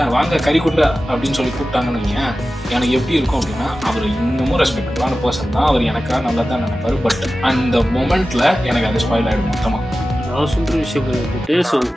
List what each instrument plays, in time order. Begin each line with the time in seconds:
Already playing: fingered electric bass B1, clean electric guitar B2 F#3 B3, overdriven electric guitar D#3 F#3 B3 D#4, analog synth pad B3 B4 F#5, soft synth lead F#5, celesta G#5 B5
0.22 fingered electric bass B1, clean electric guitar B3, soft synth lead E5, snare, closed hi-hat
0.53 fingered electric bass B1, clean electric guitar F#3
0.82 fingered electric bass G#1, overdriven electric guitar G#2 D#3 G#3 B3 D#4, clean electric guitar G#2, analog synth pad G#3 G#4 D#5, soft synth lead D#5, celesta C#6, kick, closed hi-hat
1.12 clean electric guitar B3, overdriven electric guitar B3 D#4
1.17 overdriven electric guitar G#3
1.44 fingered electric bass G#1, clean electric guitar D#4, snare, closed hi-hat
1.74 fingered electric bass A#1, clean electric guitar B3
2.00 overdriven electric guitar D#3
2.04 fingered electric bass G#1, clean electric guitar G#3, overdriven electric guitar G#3, kick, closed hi-hat
2.09 overdriven electric guitar B3 D#4
2.35 fingered electric bass G#1, clean electric guitar D#4
2.65 fingered electric bass G#1, clean electric guitar B3, snare, closed hi-hat
2.95 fingered electric bass G#1, clean electric guitar G#3
3.25 fingered electric bass C#2, overdriven electric guitar C#3 G#3 B3 E4, analog synth pad C#3 C#4 E5, clean electric guitar C#3, kick, closed hi-hat
3.54 clean electric guitar B3, overdriven electric guitar B3 E4
3.60 overdriven electric guitar G#3
3.86 fingered electric bass C#2, clean electric guitar E4, snare, closed hi-hat
3.90 soft synth lead E5
4.17 fingered electric bass D#2, clean electric guitar B3
4.43 fingered electric bass C#2, overdriven electric guitar C#3, clean electric guitar G#3, kick, closed hi-hat
4.47 overdriven electric guitar G#3 B3, soft synth lead C#5
4.54 overdriven electric guitar E4
4.77 fingered electric bass C#2, clean electric guitar E4
5.07 fingered electric bass C#2, clean electric guitar B3, soft synth lead B4, celesta A#5, snare, closed hi-hat
5.37 fingered electric bass C#2, clean electric guitar G#3
5.67 fingered electric bass D#2, overdriven electric guitar D#3 F#3 A#3, clean electric guitar D#3, analog synth pad D#3 D#4 A#4 F#5, soft synth lead D#5, kick, closed hi-hat
5.71 overdriven electric guitar D#4
5.96 clean electric guitar A#3, overdriven electric guitar A#3 D#4
6.02 overdriven electric guitar F#3
6.28 fingered electric bass D#2, clean electric guitar C#4, soft synth lead D#5, snare, closed hi-hat
6.43 clean electric guitar D#4
6.59 fingered electric bass F#2, clean electric guitar A#3
6.85 fingered electric bass F#1, clean electric guitar F#2, overdriven electric guitar C#3, kick, closed hi-hat
6.90 overdriven electric guitar E3 A#3, analog synth pad F#3 E4 F#5, soft synth lead A#4
6.97 overdriven electric guitar C#4
7.19 fingered electric bass F#1, clean electric guitar C#4
7.49 fingered electric bass F#1, clean electric guitar A#3, celesta D#6, snare, closed hi-hat
7.70 celesta F#6
7.80 fingered electric bass F#1, clean electric guitar E3, kick
8.08 fingered electric bass B1, overdriven electric guitar B2 F#3, clean electric guitar B2, analog synth pad B3 B4 F#5, kick, crash
8.13 overdriven electric guitar B3 D#4
8.41 clean electric guitar F#3, soft synth lead C#5, closed hi-hat
8.56 fingered electric bass B1
8.71 fingered electric bass B1, clean electric guitar D#4, soft synth lead D#5, celesta A#5, snare, closed hi-hat, tambourine
9.01 fingered electric bass B1, clean electric guitar F#3, soft synth lead G#5, closed hi-hat
9.29 fingered electric bass B1, overdriven electric guitar B2 F#3, clean electric guitar C#4, celesta B5, kick, closed hi-hat
9.34 overdriven electric guitar B3, soft synth lead F#5
9.47 clean electric guitar D#4
9.62 fingered electric bass B1, clean electric guitar B3, kick, closed hi-hat
9.92 fingered electric bass B1, clean electric guitar F#3, celesta G#5, snare, closed hi-hat, tambourine
10.23 fingered electric bass F#1, soft synth lead E5, closed hi-hat
10.50 fingered electric bass G#1, overdriven electric guitar G#2 D#3, clean electric guitar G#2, analog synth pad G#3 G#4 B4, celesta A#5, kick, closed hi-hat
10.54 overdriven electric guitar G#3 B3 D#4, soft synth lead D#5
10.83 clean electric guitar G#3, closed hi-hat
10.99 fingered electric bass G#1
11.13 fingered electric bass G#1, clean electric guitar D#4, soft synth lead C#5, snare, closed hi-hat, tambourine
11.44 fingered electric bass G#1, clean electric guitar G#3, closed hi-hat